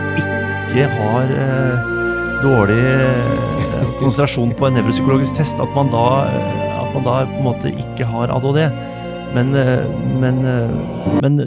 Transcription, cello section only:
0.00 1.48 G4 medium
1.48 3.00 F4 medium
3.03 3.80 C#4 medium
3.81 4.19 C#4 medium
4.59 5.33 C4 medium
5.37 6.15 A#3 medium
6.16 6.95 A3 medium
6.95 7.77 G3 medium
7.78 10.62 F3 soft
11.06 11.20 D3 medium

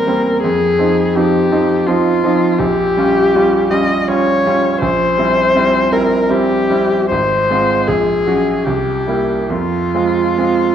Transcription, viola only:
0.00 0.42 A#4 medium
0.43 1.17 G#4 medium
1.16 1.88 G4 medium
1.87 2.60 F4 medium
2.59 3.72 G4 medium
3.71 4.09 D#5 medium
4.08 4.80 C#5 medium
4.81 5.94 C5 medium
5.92 6.32 A#4 medium
6.30 7.09 G4 medium
7.10 7.89 C5 medium
7.87 8.67 G#4 medium
8.65 9.51 G4 medium
9.50 10.75 F4 medium

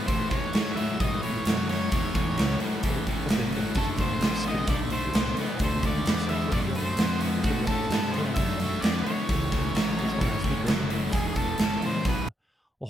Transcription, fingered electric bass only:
0.09 0.30 A2 medium
0.31 muted fingered electric bass stroke soft
0.54 0.76 G#2 loud
0.77 muted fingered electric bass stroke soft
1.00 1.21 G2 medium
1.24 muted fingered electric bass stroke soft
1.46 1.91 F#2 medium
1.92 2.37 E2 medium
2.38 2.59 C#2 loud
2.61 muted fingered electric bass stroke soft
2.84 3.28 A1 medium
3.30 3.74 G1 medium
3.76 4.20 F#1 medium
4.22 4.67 A1 medium
4.68 5.13 B1 medium
5.14 5.36 C2 medium
5.37 muted fingered electric bass stroke soft
5.60 6.05 D2 medium
6.07 6.51 E2 loud
6.52 6.97 F#2 medium
6.98 7.43 F2 medium
7.44 7.89 A2 medium
7.90 8.35 G2 loud
8.37 8.81 F#2 medium
8.83 9.04 F2 medium
9.06 muted fingered electric bass stroke soft
9.30 9.74 C#2 medium
9.75 10.20 A1 loud
10.21 10.66 G1 medium
10.67 11.12 F#1 medium
11.13 11.58 E1 medium
11.59 11.80 G1 loud
11.82 muted fingered electric bass stroke soft
12.06 12.29 B1 medium

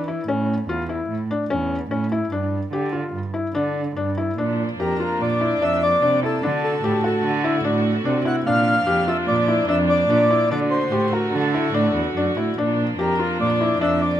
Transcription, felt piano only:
0.08 0.20 E4 medium
0.28 0.53 C#4 medium
0.69 0.81 F4 medium
0.89 1.14 E4 medium
1.31 1.43 D4 medium
1.50 1.75 C#4 medium
1.91 2.03 C#4 medium
2.12 2.24 E4 medium
2.32 2.57 D4 medium
2.73 2.85 G4 medium
2.93 3.18 F4 medium
3.34 3.46 E4 medium
3.55 3.80 D4 medium
3.96 4.09 D4 medium
4.18 4.30 E4 medium
4.38 4.63 D4 medium
4.80 4.92 G4 medium
5.00 5.25 F4 medium
5.41 5.53 E4 medium
5.62 5.87 D4 medium
6.02 6.15 D4 medium
6.23 6.35 E4 medium
6.43 6.68 D4 medium
6.84 6.96 G4 medium
7.04 7.29 F#4 medium
7.44 7.57 E4 medium
7.64 7.89 D4 medium
8.05 8.18 D4 medium
8.25 8.38 E4 medium
8.47 8.71 D4 medium
8.87 8.99 G4 medium
9.08 9.32 F4 medium
9.48 9.61 E4 medium
9.68 9.93 D4 medium
10.10 10.22 D4 medium
10.31 10.43 E4 medium
10.51 10.76 D4 medium
10.92 11.04 G4 medium
11.13 11.38 F#4 medium
11.54 11.67 E4 medium
11.74 11.99 D4 medium
12.17 12.29 D4 medium
12.37 12.49 E4 medium
12.58 12.83 D4 medium
12.99 13.11 G4 medium
13.19 13.44 F4 medium
13.61 13.73 E4 medium
13.81 14.06 D4 medium

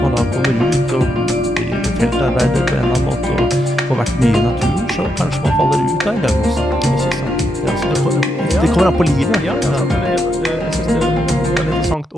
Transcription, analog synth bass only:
0.00 0.11 D2 medium
0.17 0.28 G2 medium
0.45 0.65 D1 medium
0.73 0.84 G1 loud
1.01 1.78 D#1 loud
1.84 2.34 A#1 medium
2.40 3.45 A#1 loud
4.07 4.56 A#1 medium
4.77 4.91 G1 loud
4.89 5.10 D#1 medium
5.17 5.38 F1 medium
5.45 6.23 G1 medium
6.28 6.78 D2 medium
6.84 7.89 F1 medium
8.50 9.00 D2 medium
9.07 9.17 G2 medium
9.34 9.54 D1 medium
9.62 9.72 G1 loud
9.90 10.67 D#1 medium
10.73 11.23 A#1 medium
11.28 11.94 A#1 loud

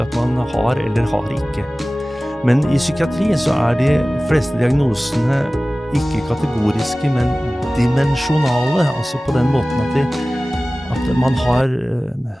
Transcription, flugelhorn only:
0.16 1.00 A#4 medium
0.99 1.20 G#4 medium
1.19 1.32 C#5 medium
1.32 1.41 C#5 medium
1.39 1.81 B4 medium
1.80 2.63 C#5 medium
2.64 4.68 D#5 loud
4.72 5.99 B4 medium
5.98 6.41 A#4 medium
6.39 6.82 G#4 medium
6.81 7.67 F#4 medium
7.65 8.51 A#4 medium
8.49 8.82 D#5 medium
8.82 8.92 D#5 medium
8.91 9.31 C#5 loud
9.33 10.52 B4 medium
11.39 11.62 D#5 medium

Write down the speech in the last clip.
at man har eller har ikke. Men i psykiatri så er de fleste diagnosene ikke kategoriske, men dimensjonale. Altså på den måten at, de, at man har